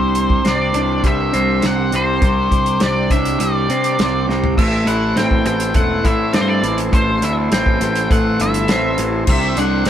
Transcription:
Already playing: C2 C3 C4 D4 G4 C5
0.15 closed hi-hat
0.30 kick
0.44 C2 C4 D5, snare, closed hi-hat
0.74 C2 D4, closed hi-hat
1.04 C2 G3 E5, kick, closed hi-hat
1.33 C2 C4, closed hi-hat
1.62 C2 C3 F#5, snare, closed hi-hat
1.92 C2 C4 C5, closed hi-hat
2.21 C2 C3 D5, kick, closed hi-hat
2.51 C2, kick, closed hi-hat
2.66 closed hi-hat
2.80 C2 C4 D5, snare, closed hi-hat
3.10 C2 D4 E5, kick, closed hi-hat
3.25 closed hi-hat
3.40 C2 G3 D5, closed hi-hat
3.69 C3 C4, closed hi-hat
3.84 closed hi-hat
3.99 C2 C3, snare, closed hi-hat
4.28 C2 C4, snare
4.44 floor tom
4.57 A1 A2 E4 A4 C5 E5, kick, crash
4.86 A1 E4 F#5, closed hi-hat
5.16 A1 C4 G5, snare, closed hi-hat
5.31 kick
5.45 A1 E3 G5, closed hi-hat
5.60 closed hi-hat
5.74 E1 A3 F#5, kick, closed hi-hat
6.04 A2 E4 E5, kick, closed hi-hat
6.33 G2 C4 D5, snare, closed hi-hat
6.41 C5
6.48 D5
6.63 A1 E3, closed hi-hat
6.78 closed hi-hat
6.92 A1 A2 C5, kick, closed hi-hat
7.21 D2 E4 E5, closed hi-hat
7.51 A1 C4 G5, snare, closed hi-hat
7.66 kick
7.80 A1 E3, snare, closed hi-hat
7.95 closed hi-hat
8.10 A1 A3 F#5, kick, closed hi-hat
8.40 G1 E4 E5, closed hi-hat
8.54 closed hi-hat
8.68 A1 C4, snare, closed hi-hat
8.98 A1 E3, closed hi-hat
9.27 C2 C3 D4 G4 E5, kick, crash
9.57 C2 D4 F#5, closed hi-hat
9.85 C2, closed hi-hat

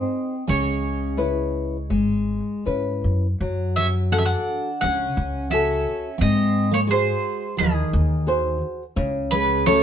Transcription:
Already playing: C4 D#4 G#4 C5 D#5
0.47 C#2 C#3 G#3 C#5
1.17 C#4 E4 B4
1.90 G#1 G#3
2.65 G#2 C#4 E4 B4
3.04 F#2
3.40 F#2 F#3
3.76 C#4 E5
4.12 C#4 F#4 G#4 A4 F#5
4.18 C#4 E5
4.25 D4 F#5
4.81 C#2 C#3 C#4 F#5
5.17 C#2
5.50 C#4 F#4 G#4 A4 E5
6.18 G#2 C4 D#5
6.23 G#3
6.71 A#3 C#5
6.87 G#3 C5
6.92 F#4 G#4 C5
7.57 D#2 D#3 G#4
7.93 D#2
8.27 F#4 G#4 C5
8.96 C#2 C#3
9.31 G#3 B4
9.66 A3 C#4 F#4 A4 C#5

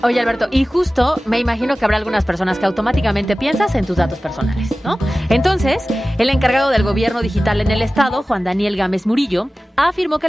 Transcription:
0.10 F3 D4 B4
0.25 closed hi-hat
0.56 kick, closed hi-hat
0.72 snare
0.86 kick, closed hi-hat
1.01 kick
1.16 snare, closed hi-hat
1.30 F3 D4 B4
1.45 kick, snare, closed hi-hat
1.60 F3 D4 B4
1.75 snare, closed hi-hat
1.90 kick
2.04 F3 D4 B4, closed hi-hat
2.20 kick
2.49 F3 D4 B4
2.93 D2 F3 C4 E4, kick, ride bell, tambourine
3.09 muted clean electric guitar stroke, snare
3.23 G3, muted clean electric guitar stroke, ride bell
3.38 F3 C4 E4, muted fingered electric bass stroke
3.52 F3 A3 C4 E4, snare, ride bell, tambourine
3.68 A1
3.83 muted clean electric guitar stroke, snare, open hi-hat, ride bell, tambourine
3.97 D2 F3 C4 E4, kick
4.12 muted clean electric guitar stroke, snare, hi-hat pedal, ride bell, tambourine
4.27 F3 C4 E4
4.41 C2 A3, muted clean electric guitar stroke, ride bell, tambourine
4.55 A3, muted clean electric guitar stroke
4.71 muted clean electric guitar stroke, snare, ride bell, tambourine
4.86 F3, muted clean electric guitar stroke
5.00 D2 F3 G3 C4 E4, ride bell, tambourine
5.15 D#2, muted clean electric guitar stroke, kick, ride bell
5.30 D2 F3 C4 E4, ride bell
5.46 muted clean electric guitar stroke, snare
5.59 G3, muted clean electric guitar stroke, kick, ride bell
5.74 F3 C4 E4, muted fingered electric bass stroke
5.88 F3 A3 C4 E4, snare, ride bell, tambourine
6.04 A1
6.19 muted clean electric guitar stroke, ride bell, tambourine
6.33 D2 F3 C4 E4, kick, ride bell
6.48 F3 C4 E4, muted clean electric guitar stroke, snare, ride bell, tambourine
6.63 muted clean electric guitar stroke
6.77 C2 F3 A3 C4 E4, kick, ride bell, tambourine
6.93 A3, muted clean electric guitar stroke
7.07 muted clean electric guitar stroke, snare, ride bell, tambourine
7.22 F3, muted clean electric guitar stroke, kick
7.36 D2 F3 G3 C4 E4, kick, ride bell, tambourine
7.51 G#1, muted clean electric guitar stroke, ride bell
7.66 G1 G3 B3 F4 A4, kick, ride bell, tambourine
7.81 muted clean electric guitar stroke, snare
7.95 A3, muted clean electric guitar stroke, ride bell, tambourine
8.10 B3 F4 A4, muted fingered electric bass stroke

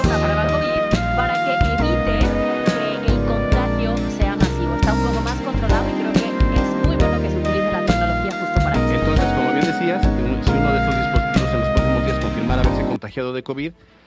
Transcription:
0.02 D#2 D#3 F3 G3 A#3 D#4 F4 G4, kick, crash
0.08 D#5
0.49 ride
0.76 muted fingered electric bass stroke
0.91 A#1, snare, ride
0.95 F5
1.35 ride
1.61 D2, kick, snare
1.78 B1 C#3 G#3 B3 C#4 D#4 A#4, ride
1.82 D#5
2.06 F#1
2.21 G#3 B3 C#4 D#4 B4 D#5, kick, snare, ride
2.49 F#4 D#5
2.65 F4 C#5, snare, ride
2.91 C#4 A#4
3.08 G#1 C#3 G#3 B3 D#4 F4 D5, kick, ride
3.52 A#1 C3 G#3 C4 C#4 D4 F4 A#4, kick, ride
3.59 D4
3.97 ride
4.22 muted fingered electric bass stroke, kick
4.37 A4, ride
4.41 C2 A#4, snare
4.82 C2 D#3 G3 A#3 C4 D4 D#4 A#4, kick, open hi-hat, ride
5.12 snare
5.27 hi-hat pedal, ride
5.54 G1
5.69 G3 C4 D4 D#4 F4, kick, snare, ride
6.09 D5
6.14 C5, muted fingered electric bass stroke, snare, ride
6.40 G#1, kick
6.56 G3 C4 D4 D#4 G4, kick, ride
6.84 D2, kick
6.99 D#2 G3 A#3 D#4 F4 A#4 D#5, kick, ride
7.45 D#5, ride
7.72 muted fingered electric bass stroke
7.87 A#1 F5, snare, ride
8.30 F5, ride
8.57 D2, kick, snare
8.74 B1 C#3 G#3 B3 C#4 D#4 A#4 D#5, ride
9.02 F#1
9.16 G#3 B3 C#4 D4 C#5 F#5, kick, snare, ride
9.25 D#4
9.61 snare, ride
10.03 G#1 G#3 B3 C#4 D#4 C#5, kick, ride
10.47 A#1 C3 D3 G#3 C4 F4 A#4 F5, kick, ride
10.91 ride
11.16 muted fingered electric bass stroke, kick
11.34 C2 D#5, snare, ride
11.77 C2 D#3 G3 A#3 C4 D#4 A#4, kick, ride
12.07 snare
12.21 ride
12.49 G1
12.64 G3 C4 D4 D#4 F4, kick, ride

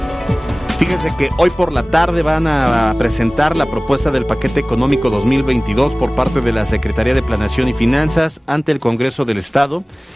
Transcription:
Already playing: F#1 F#3 B4 D5 E5 D6
0.00 B3 F#5
0.20 E5
0.41 B1 B3, closed hi-hat
0.65 F#5
0.85 B3 A5, snare, closed hi-hat
1.30 E1 B5, kick, closed hi-hat
1.76 A1 A3 A4 C#5 C#6, kick, closed hi-hat
2.21 A3, closed hi-hat
2.66 E4, snare, closed hi-hat
3.10 E1, kick, closed hi-hat
3.55 A3 A4 F#5, closed hi-hat
4.00 A1 A3, kick, closed hi-hat
4.45 A3, snare, closed hi-hat
4.90 E1 G4, closed hi-hat
5.12 A4
5.34 A1 A3 A4 E5, closed hi-hat
5.80 E4, closed hi-hat
6.25 snare, closed hi-hat
6.69 C#2, kick, closed hi-hat
7.14 F#4 B5, kick, closed hi-hat
7.60 A1 A3, closed hi-hat
8.07 F#4, high tom

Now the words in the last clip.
Fíjense que hoy por la tarde van a presentar la propuesta del paquete económico 2022 por parte de la Secretaría de Planación y Finanzas ante el Congreso del Estado